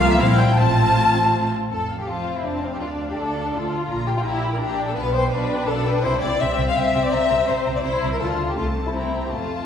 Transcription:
Already playing: C2 F3 F4 F5
0.02 A#3
0.10 E3 E5
0.20 A#1 F3 C4 E4 F5
0.38 G3 G5
0.57 A1 A3 C4 F4 A5
1.71 F1 F2 A4 A5
1.90 F5
1.99 G4
2.07 F1 F2 C4 F4 A5
2.27 F5
2.37 E4
2.45 F1 F2 D4 A5
2.63 C4 F5
2.74 G4
2.80 D2 D4 F4 D5
2.99 F5
3.09 G4
3.16 D2 A4 D5
3.35 F5
3.53 D2 F4 D5
3.71 F5
3.89 A#1 A#2 A#5
4.07 G4 G5
4.17 F4
4.24 A#1 A#2 E4 G4 A#5
4.42 G5
4.53 A#4
4.60 A#1 A#2 D4 G4 A#5
4.78 G5
4.88 A4
4.96 B1 B2 B3 B4 F5
5.14 C5 G5
5.32 B1 B2 D4 B4 F5
5.50 G5
5.68 B1 B2 A4 F5
5.86 B4 G5
6.03 C2 C3 E4 C5 G5
6.22 C2 C3 D5 G5
6.39 C2 C3 C4 E5 G5
6.57 C2 C3 G5
6.69 F5
6.76 C2 C3 C4 E5 G5
6.93 C2 C3 G5
7.04 D5
7.12 C2 C3 E5 A#5
7.29 C2 C3 A#5
7.48 C2 C3 C5 A#5
7.66 C2 C3 A#5
7.76 D5
7.84 C2 C3 E4 C5 A#5
8.02 C2 C3 A#5
8.12 A#4
8.20 D2 D3 F4 A4 A5
8.48 G4
8.56 C2 C3 A3 F4 A5
8.87 E4
8.95 C4 E4 A#5
9.25 G4
9.33 F1 F2 A3 F4 A5

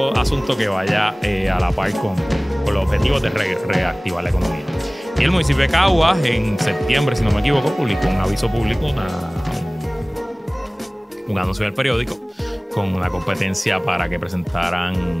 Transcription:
0.10 A3 C#4
0.15 F#1 F#4, kick, ride, shaker
0.20 G#4
0.51 ride, shaker
0.71 shaker
0.87 F#5, snare, ride, shaker
1.23 ride, shaker
1.43 F#1, snare, shaker
1.58 A4, kick, ride, shaker
1.83 snare
1.93 A3 C#4 F#4, ride, shaker
1.97 G#5
2.15 snare, shaker
2.29 C#2 A3 C#4 F#4, snare, ride, shaker
2.34 A4
2.66 ride, shaker
2.87 C#2, shaker
2.98 F#1 A3 C#4 F#4, kick, ride, shaker
3.04 F#4 A4
3.25 snare
3.37 open hi-hat, shaker
3.58 shaker
3.73 F#5, snare, ride, shaker
4.08 ride, shaker
4.30 F#1, kick, shaker
4.41 A3 C#4 A4, ride, shaker
4.48 F#4 G#5
4.68 snare
4.79 ride, shaker
5.02 shaker
5.15 C#2 F#4, snare, ride, shaker
5.52 ride, shaker
5.74 C#2, shaker
5.83 A3 C#4 D4 F#4 G#5
5.87 F#1 F#4 B4, kick, ride, shaker
5.93 A3
6.23 ride, shaker
6.45 shaker
6.58 A4 F#5, snare, ride, shaker
6.94 ride, shaker
7.15 F#1, snare, shaker
7.30 B4 F#5, kick, ride, shaker
7.54 snare
7.64 C#4 D4 F#4, ride, shaker
7.70 A4
7.88 snare, shaker
8.00 F#1 C#4 D4 F#4, ride, shaker
8.04 B4, snare
8.38 ride, shaker
8.59 C#2, shaker
8.70 C#4 D4 F#4, kick, ride, shaker
8.74 F#1 F#4
8.79 B4
8.97 snare
9.09 open hi-hat, shaker
9.30 shaker
9.44 F#5, snare, ride, shaker
9.80 ride, shaker
10.01 F#1, kick, shaker
10.15 C#4 D4 F#4 B4, ride, shaker
10.20 G#4
10.40 snare
10.50 C#4 D4 F#4, snare, ride, shaker
10.55 A4
10.69 C#2 C#4 D4
10.73 F#4, shaker
10.79 A4
10.87 F#4, ride, shaker
11.08 snare, ride
11.23 shaker
11.44 ride, shaker

